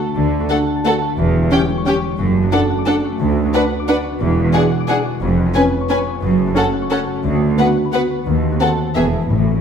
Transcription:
Already playing: harp D3 D4 A4 F#5 A5
0.00 harp F#4
0.08 harp A3
0.15 double bass section D2, harp D3, cello section D3
0.24 harp D4
0.32 harp A3
0.40 harp F#4
0.49 viola section A3, french horn section D4 F#4, harp A4, violin section A4 F#5
0.58 harp F#4
0.67 harp F#5
0.76 harp A5
0.84 viola section A3, french horn section D4 F#4, violin section A4 F#5, harp F#5
0.93 harp A4
1.02 harp F#4
1.10 harp A3
1.17 double bass section E1, cello section E2, harp E3
1.26 harp E4
1.34 harp G3
1.42 harp G4
1.51 viola section C#4, french horn section C#4 G4, violin section G4 G5, harp C#5
1.60 harp G4
1.68 harp G5
1.77 harp C#6
1.86 viola section C#4, french horn section C#4 G4, violin section G4 G5, harp G5
1.95 harp C#5
2.03 harp G4
2.11 harp G3
2.18 double bass section F#1, cello section F#2, harp F#2
2.27 harp F#3
2.35 harp A3
2.43 harp F#4
2.52 viola section D4, french horn section D4 A4, violin section A4 F#5, harp D5
2.61 harp A4
2.70 harp F#5
2.78 harp D6
2.86 viola section D4, french horn section D4 A4, violin section A4 F#5, harp F#5
2.96 harp D5
3.04 harp F#4
3.12 harp A3
3.19 double bass section D2, cello section D2, harp D3
3.28 harp D4
3.36 harp B3
3.45 harp F#4
3.54 viola section D4, french horn section D4 B4, violin section B4 F#5, harp D5
3.62 harp B4
3.71 harp F#5
3.79 harp D6
3.88 viola section D4, french horn section D4 B4, violin section B4 F#5, harp F#5
3.96 harp D5
4.04 harp F#4
4.12 harp B3
4.20 double bass section E1, harp E2, cello section E2
4.28 harp B2
4.36 harp G#3
4.45 harp F#4
4.53 viola section D4, french horn section D4 G#4, violin section G#4 F#5, harp D5
4.62 harp G#4
4.71 harp F#5
4.80 harp D6
4.88 french horn section D4 G#4, viola section D4, violin section G#4 F#5, harp F#5
4.98 harp D5
5.05 harp F#4
5.14 harp G#3
5.21 double bass section F1, cello section F2, harp F2
5.29 harp F3
5.38 harp B3
5.46 harp G#4
5.54 viola section C#4, french horn section C#4 B4, violin section B4 G#5, harp C#5
5.63 harp B4
5.72 harp G#5
5.81 harp C#6
5.89 viola section C#4, french horn section C#4 B4, violin section B4 G#5, harp G#5
5.98 harp C#5
6.07 harp G#4
6.15 harp B3
6.22 double bass section F#1, cello section F#2, harp F#2
6.30 harp C#3
6.38 harp A3
6.47 harp F#4
6.55 french horn section C#4 A4, viola section C#4, violin section A4 F#5, harp C#5
6.64 harp A4
6.73 harp F#5
6.82 harp C#6
6.90 french horn section C#4 A4, viola section C#4, violin section A4 F#5, harp F#5
6.99 harp C#5
7.07 harp F#4
7.16 harp A3
7.24 double bass section D2, cello section D2, harp D3
7.32 harp D4
7.41 harp B3
7.49 harp F#4
7.58 viola section B3, french horn section B3 F#4, harp B4, violin section B4 F#5
7.67 harp F#4
7.76 harp F#5
7.85 harp B5
7.92 french horn section B3 F#4, viola section B3, violin section B4 F#5, harp F#5
8.02 harp B4
8.10 harp F#4
8.18 harp B3
8.26 double bass section D#2, cello section D#2, harp D#3
8.35 harp A3
8.43 harp C4
8.52 harp F#4
8.60 viola section C4, french horn section C4 F#4, harp A4, violin section A4 F#5
8.69 harp C5
8.78 harp F#5
8.87 harp A5
8.95 double bass section E1, cello section E2, harp E3, french horn section B3 G#4, viola section B3, violin section G#4 E5
9.05 harp B3
9.13 harp E4
9.21 harp G#4
9.29 double bass section A1, harp A2, timpani A2, cello section A2
9.38 harp E3
9.47 harp C#4
9.55 harp E4

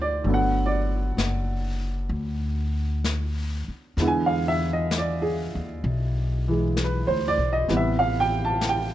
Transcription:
Already playing: upright bass D2, upright piano D#3 F#3 A3 C4 C5
0.02 upright piano D5
0.24 upright bass G1, upright piano D3 F#3 A3, brush sweep
0.29 upright piano B3
0.34 upright piano F#5
0.66 upright piano D5
1.17 upright bass F#1, brush sweep, snare, hi-hat pedal
2.09 upright bass D2, brush sweep
3.04 brush sweep, snare, hi-hat pedal
3.68 muted upright bass stroke
3.97 upright bass E2, upright piano D3 G#3 B3 E4, brush sweep, snare
4.07 upright piano G#5
4.26 upright piano F5
4.48 upright piano E5
4.73 upright piano D#5
4.91 brush sweep, snare, hi-hat pedal
4.98 upright piano D5
5.22 upright piano G#4
5.55 upright bass D#2
5.84 upright bass B1, brush sweep
6.48 upright piano E3 G#3
6.77 brush sweep, snare, hi-hat pedal
6.84 upright piano B4
7.07 upright bass D2, upright piano C5
7.28 upright piano D5
7.38 upright bass B1
7.53 upright piano D#5
7.68 upright bass A1, upright piano C3 E3 G3 B3, brush sweep, snare
7.77 upright piano E5
7.99 upright piano F5
8.20 upright piano G5
8.45 upright piano A5
8.61 brush sweep, snare, hi-hat pedal
8.69 upright piano G5

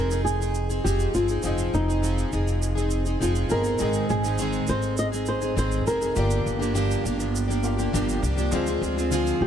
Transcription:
Already playing: upright bass F1, steel-string acoustic guitar F3 C4 D#4, upright piano C4 F4 G#4 D#5, nylon-string guitar A#4
0.10 steel-string acoustic guitar C4 D#4 G#4, shaker
0.25 nylon-string guitar G#4, shaker
0.40 steel-string acoustic guitar C4 D#4 G#4, shaker
0.54 shaker
0.70 steel-string acoustic guitar C4 D#4 G#4, shaker
0.84 upright bass F1, steel-string acoustic guitar F3 C4 D#4 G#4, nylon-string guitar G4, shaker
1.00 shaker
1.14 upright bass G1, steel-string acoustic guitar F3 C4 D#4 G#4, nylon-string guitar F4, shaker
1.28 steel-string acoustic guitar C4 D#4 G#4, shaker
1.42 upright bass F1, steel-string acoustic guitar F3 C4 D#4 G#4, upright piano C4 F4 G#4, shaker
1.47 upright piano D#5
1.58 shaker
1.74 upright bass F1, nylon-string guitar D#4, shaker
1.88 steel-string acoustic guitar C4 D#4 G#4, shaker
2.02 steel-string acoustic guitar F3 C4 D#4 G#4, shaker
2.18 shaker
2.31 upright bass F1, steel-string acoustic guitar F3 C4 D#4 G#4, shaker
2.47 shaker
2.62 shaker
2.75 steel-string acoustic guitar C4 D#4 G#4, shaker
2.90 shaker
3.05 steel-string acoustic guitar C4 D#4 G#4, shaker
3.20 upright bass F1, steel-string acoustic guitar F3 C4 D#4 G#4, nylon-string guitar F4, shaker
3.35 shaker
3.48 upright bass G1, steel-string acoustic guitar F3 C4 D#4 G#4, upright piano C4 F4 G#4 D#5, nylon-string guitar A#4, shaker
3.64 steel-string acoustic guitar C4 D#4 G#4, shaker
3.79 upright bass G#1, steel-string acoustic guitar G#2 D#3 G#3 C4 D#4 G#4, upright piano C4 D#4 G#4, shaker
3.83 upright piano D#5
3.93 shaker
4.10 upright bass G#1, nylon-string guitar G#4, shaker
4.24 steel-string acoustic guitar G#3 C4 D#4 G#4, shaker
4.38 steel-string acoustic guitar G#2 D#3 G#3 C4 D#4 G#4, shaker
4.53 shaker
4.67 upright bass G#1, steel-string acoustic guitar G#3 C4 D#4 G#4, nylon-string guitar C5, shaker
4.82 shaker
4.97 nylon-string guitar D#5, shaker
5.12 steel-string acoustic guitar G#3 C4 D#4 G#4, shaker
5.26 nylon-string guitar C5, shaker
5.41 steel-string acoustic guitar G#3 C4 D#4 G#4, shaker
5.56 upright bass G#1, steel-string acoustic guitar G#2 D#3 G#3 C4 D#4 G#4, nylon-string guitar C5, shaker
5.71 shaker
5.86 upright bass F1, steel-string acoustic guitar G#3 C4 D#4 G#4, nylon-string guitar A#4, shaker
6.00 steel-string acoustic guitar G#3 C4 D#4 G#4, shaker
6.14 upright bass G1, steel-string acoustic guitar G2 D3 F3 A#3 D4 G4, upright piano A#3 F4 G4, shaker
6.18 upright piano D5
6.30 shaker
6.46 upright bass G1, shaker
6.59 steel-string acoustic guitar F3 A#3 D4 G4, shaker
6.74 steel-string acoustic guitar G2 D3 F3 A#3 D4 G4, shaker
6.91 shaker
7.04 upright bass G1, steel-string acoustic guitar F3 A#3 D4 G4, shaker
7.18 steel-string acoustic guitar F3 A#3 D4 G4, shaker
7.36 shaker
7.48 steel-string acoustic guitar F3 A#3 D4 G4, shaker
7.63 upright piano A#3 F4 G4 F5, shaker
7.77 steel-string acoustic guitar F3 A#3 D4 G4, shaker
7.93 upright bass G1, steel-string acoustic guitar G2 D3 F3 A#3 D4 G4, shaker
8.09 shaker
8.22 upright bass C2, steel-string acoustic guitar F3 A#3 D4 G4, shaker
8.36 steel-string acoustic guitar F3 A#3 D4 G4, shaker
8.51 upright bass D2, steel-string acoustic guitar D3 F3 C4 F4 G#4, upright piano G#3 C4 D4 F4 C5, shaker
8.66 steel-string acoustic guitar C4 F4 G#4, shaker
8.81 upright bass D2, steel-string acoustic guitar F3 C4 F4 G#4, shaker
8.96 steel-string acoustic guitar C4 F4 G#4, shaker
9.11 steel-string acoustic guitar D3 F3 C4 F4 G#4, shaker
9.27 shaker
9.41 upright bass C2, nylon-string guitar G4

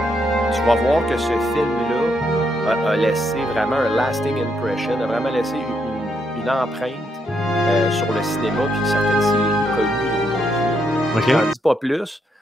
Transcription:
Already playing: double bass section D2, french horn section A#3 G#4, bassoon C4, cello section C5, clarinet F5, flute G#5
0.00 viola section A#3, violin section D5 G#5
0.18 viola section G#3, violin section F5 A#5
0.37 viola section A#3, violin section D5 G#5
0.55 viola section G#3, cello section A#4, violin section F5 A#5
0.76 viola section A#3, violin section D5 G#5
0.95 viola section G#3, bassoon A#3, cello section F4, clarinet F5, violin section F5 A#5, flute G#5
1.17 viola section A#3, violin section D5 G#5
1.38 viola section G#3, violin section F5 A#5
1.60 viola section A#3, violin section D5 G#5
1.80 viola section G#3, cello section A#4, violin section F5 A#5
2.00 viola section A#3, violin section D5 G#5
2.20 double bass section D#2, timpani D#3, viola section G3, bassoon A#3, french horn section G4, violin section D#5 A#5, clarinet D#5, flute G5
2.40 viola section A#3, violin section A#4 G5
2.58 viola section G3, violin section D#5 A#5
2.77 viola section A#3, violin section A#4 G5, clarinet C#5
2.96 viola section G3, violin section D#5 A#5
3.16 viola section A#3, violin section A#4 G5
3.36 double bass section G#1, french horn section C4 G#4, bassoon C4, viola section D#4, cello section G#4, clarinet C5, violin section D#5 C6, flute G#5
3.57 viola section C4, violin section C5 G#5
3.77 bassoon C#4, viola section D#4, violin section D#5 C6
3.99 viola section C4, violin section C5 G#5
4.20 viola section D#4, bassoon D#4, violin section D#5 C6
4.42 viola section C4, violin section C5 G#5
4.63 double bass section D#2, cello section D#4, clarinet C5, violin section D#5 C6, flute G#5
4.67 bassoon C4, viola section D#4
4.87 viola section C4, violin section C5 G#5
5.09 viola section D#4, violin section D#5 C6
5.30 viola section C4, violin section C5 G#5
5.52 viola section D#4, violin section D#5 C6
5.74 viola section C4, violin section C5 G#5
5.96 viola section G3, french horn section A#3 G4, clarinet D#5, violin section G5 A#5, flute G5
6.19 viola section A#3, violin section G5
6.40 viola section G3, violin section F5 A#5
6.63 viola section A#3, violin section G5
6.84 viola section G3, violin section D#5 A#5
7.07 viola section A#3, violin section G5
7.25 double bass section G#1, timpani G#2, trombone section D#3 C4, french horn section F3, cello section F3, violin section F4 F5, viola section F4, trumpet F4, flute G#4
8.11 cello section D#3, french horn section D#3, violin section D#4 D#5, trumpet D#4, viola section D#4, flute G4
8.54 cello section G#3, french horn section G#3, violin section G#4 G#5, trumpet G#4, viola section G#4, flute C5, clarinet C5
9.64 double bass section A#1, cello section G3, french horn section G3, trombone section C#4, violin section G4 G5, viola section G4, trumpet G4, flute A#4, clarinet A#4
10.37 cello section F3, french horn section F3, viola section F4, trumpet F4, violin section F4 F5, flute G#4
10.74 french horn section D#3, cello section D#3, trumpet D#4, violin section D#4 D#5, viola section D#4, flute G4, clarinet G4
11.15 clarinet F4

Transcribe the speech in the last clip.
tu vas voir que ce film-là a, a laissé vraiment un lasting impression, a vraiment laissé une, une- une empreinte sur le cinéma puis certaines séries connues d'aujourd'hui. Je t'en dis pas plus,